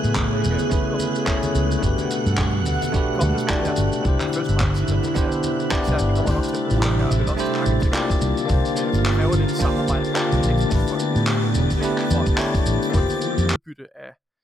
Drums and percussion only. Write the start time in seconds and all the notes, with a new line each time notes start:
0.04 shaker
0.15 kick, clap, high conga, low conga, shaker
0.44 low conga, shaker
0.59 high conga, shaker
0.71 kick, shaker
0.99 high conga, shaker
1.15 shaker
1.27 kick, clap, shaker
1.43 high conga, shaker
1.55 shaker
1.71 shaker
1.83 kick, shaker
1.98 high conga, shaker
2.11 shaker
2.26 shaker
2.37 kick, clap, high conga, low conga, shaker
2.66 low conga, shaker
2.82 high conga, shaker
2.94 kick, shaker
3.21 high conga, shaker
3.38 shaker
3.49 kick, clap, shaker
3.65 high conga, shaker
3.76 shaker
3.93 shaker
4.05 kick, shaker
4.20 clap, high conga, shaker
4.33 shaker
4.49 shaker
4.60 kick, clap, high conga, low conga, shaker
4.76 shaker
4.88 low conga, shaker
5.03 high conga, shaker
5.16 kick, shaker
5.32 shaker
5.43 high conga, shaker
5.60 shaker
5.71 kick, clap, shaker
5.87 high conga, low conga, shaker
5.99 shaker
6.16 shaker
6.27 kick, open hi-hat, shaker
6.43 open hi-hat, shaker
6.54 shaker
6.70 open hi-hat, shaker
6.82 clap, open hi-hat, shaker
6.99 open hi-hat
7.11 shaker
7.26 kick, open hi-hat, shaker
7.39 open hi-hat, shaker
7.54 clap, open hi-hat
7.66 shaker
7.82 kick, open hi-hat, shaker
7.94 clap, open hi-hat, shaker
8.09 kick, open hi-hat, shaker
8.21 shaker
8.37 shaker
8.49 kick, open hi-hat, shaker
8.65 open hi-hat, shaker
8.76 shaker
8.92 open hi-hat, shaker
9.05 clap, open hi-hat, shaker
9.21 open hi-hat
9.32 shaker
9.48 open hi-hat, shaker
9.60 kick, open hi-hat, shaker
9.76 open hi-hat
9.88 kick, shaker
10.04 open hi-hat, shaker
10.15 clap, open hi-hat, shaker
10.31 open hi-hat, shaker
10.43 shaker
10.61 shaker
10.71 kick, open hi-hat, shaker
10.87 open hi-hat, shaker
10.99 shaker
11.16 open hi-hat, shaker
11.27 clap, open hi-hat, shaker
11.43 open hi-hat
11.54 shaker
11.70 kick, open hi-hat, shaker
11.83 open hi-hat, shaker
11.98 clap, open hi-hat
12.11 shaker
12.26 kick, open hi-hat, shaker
12.38 clap, open hi-hat, shaker
12.54 kick, open hi-hat, shaker
12.66 shaker
12.82 shaker
12.94 kick, open hi-hat, shaker
13.10 open hi-hat, shaker
13.21 shaker
13.37 open hi-hat, shaker
13.49 clap, open hi-hat, shaker